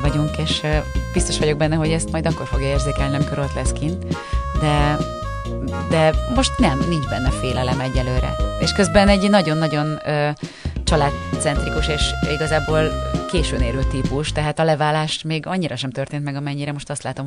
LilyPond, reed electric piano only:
\new Staff \with { instrumentName = "Reed electric piano" } { \time 4/4 \key bes \minor \tempo 4 = 133 <aes ees' ces'' c''>4 r4. <aes ees' f'>4 r8 | <aes ees' c''>4 r4. <aes ees' c''>4 r8 | <bes f' des''>4 r4. <bes f' des''>4 r8 | <bes f' c'' des''>4 r4. <bes f' des''>4 r8 |
<aes ees' c''>4 r4. <aes ees' ces'' c''>4 r8 | r1 | <bes f' aes' des''>8 r8 <bes f' aes' des''>8 <bes f' aes' des''>4 r4. | <c' f' aes' ees''>8 r8 <c' f' aes' f''>8 <c' f' aes' c''>4 r4. | }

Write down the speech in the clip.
vagyunk, és biztos vagyok benne, hogy ezt majd akkor fogja érzékelni, amikor ott lesz kint, de, de most nem, nincs benne félelem egyelőre. És közben egy nagyon-nagyon családcentrikus és igazából későn érő típus, tehát a leválás még annyira sem történt meg, amennyire most azt látom,